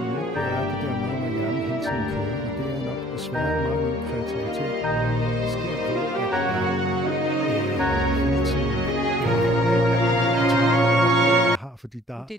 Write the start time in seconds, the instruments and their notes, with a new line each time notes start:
Already playing: harp A#2 C#3 F3 A#3 C#4 A#4, viola section C#3 A#3, french horn section A#3 C#4, cello section F#4, violin section C#5 F#5
0.10 harp F4, violin section G#5
0.16 viola section F3, cello section G#4
0.32 double bass section G1, harp G2, viola section D3, cello section G4, french horn section G4, clarinet D5, violin section E5 G5, oboe G5, flute A#5
0.53 viola section G3
0.60 harp D3
0.71 viola section D3, violin section D5
0.84 harp A#3
0.89 viola section G3
1.09 viola section D3, cello section E4, harp G4, violin section C5 E5
1.29 viola section G3
1.36 harp A#4
1.46 viola section D3, violin section A#4
1.61 harp G4
1.67 viola section G3
1.84 double bass section D2, harp G2, viola section D3, cello section D4, violin section A#4 D5, clarinet D5, oboe G5, flute A#5
2.04 viola section G3
2.10 harp D3
2.22 viola section D3
2.34 harp A#3
2.41 viola section G3
2.59 viola section D3, harp G4, violin section D5
2.78 viola section G3
2.84 harp A#4
2.96 viola section D3, violin section C5
3.10 harp G4
3.16 viola section G3
3.34 double bass section D#2, harp D#3, viola section D#3 A#3, cello section A#3, french horn section A#3, violin section A#4, clarinet D#5, oboe G5, flute A#5
3.54 viola section G3
3.59 harp D#4
3.71 viola section D#3, violin section C#5
3.84 harp A#3
3.91 viola section G3
4.07 viola section D#3, harp G4, violin section D#5
4.26 viola section G3, cello section C#4, violin section C#5
4.34 harp A#4
4.46 viola section D#3, cello section F4, violin section F5
4.58 harp G4
4.64 viola section G3
4.83 double bass section A#1, viola section D#3, harp D#3, cello section D#4, violin section C5 D#5, clarinet D#5, oboe G5, flute A#5
5.02 viola section G3
5.08 harp D#4
5.20 viola section D#3
5.33 harp A#3
5.40 viola section G3
5.57 viola section D#3, cello section D#4, harp G4, violin section D#5
5.77 viola section G3
5.83 harp A#4
5.95 viola section D#3, cello section F4, violin section F5
6.08 harp G4
6.14 viola section G3, cello section G4, violin section G5
6.31 double bass section F#2, harp F#2, viola section C#3, french horn section F#4, cello section F#4, violin section A#4 F#5, clarinet C#5, oboe F#5, flute A#5
6.50 viola section F#3
6.57 harp C#3
6.67 viola section C#3, violin section C#5
6.81 harp A#3
6.86 viola section F#3
7.05 viola section C#3, cello section D#4, harp F#4, violin section C5 D#5
7.24 viola section F#3
7.43 viola section C#3
7.55 harp F#4
7.60 viola section F#3
7.78 double bass section C#2, harp F#2, viola section C#3, cello section C#4, violin section A#4 C#5, clarinet C#5, oboe F#5, flute A#5
7.96 viola section F#3
8.04 harp C#3
8.14 viola section C#3, violin section C#5
8.28 harp A#3
8.34 viola section F#3
8.52 viola section C#3, harp F#4, violin section D#5
8.70 viola section F#3
8.87 viola section C#3, cello section G#4, violin section G#5
9.01 harp F#4
9.06 viola section F#3
9.25 double bass section A#1, timpani A#2, harp A#2, viola section F3 C#4, french horn section C#4 F4, cello section A#4, violin section C#5 A#5, clarinet C#5, oboe F5, flute A#5
9.51 harp F3
9.76 harp C#4
9.99 harp F4, violin section F5
10.34 cello section C5, violin section D#5 C6
10.49 harp F4
10.72 harp A#2, cello section C#5, violin section C#5 C#6
10.97 harp F3
11.08 violin section F5
11.21 harp C#4
11.45 harp F4, violin section D#5